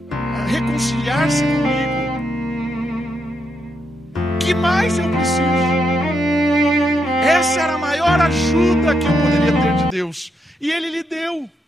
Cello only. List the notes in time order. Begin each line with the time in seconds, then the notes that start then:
0.13 A#3
1.14 D4
1.65 C4
2.16 A#3
4.17 A3
5.14 C4
6.03 D#4
6.11 D4
7.06 C4
8.05 A#3
9.05 D4
9.56 C4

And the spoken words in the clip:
eh, reconciliar-se comigo, que mais eu preciso? Essa era a maior ajuda que eu poderia ter de Deus, e Ele lhe deu,